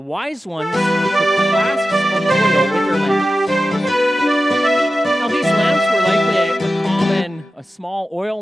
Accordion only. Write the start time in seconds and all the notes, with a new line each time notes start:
0.59 A4
0.75 B4
1.14 D5
1.53 E5
1.76 E5
1.92 D5
2.25 D5
2.30 C5
2.70 A4
2.93 B4
3.09 G4
3.48 C5
3.72 A4
3.84 B4 C5
4.27 D5
4.64 E5
4.90 E5
5.04 D5
5.28 D5
5.44 E5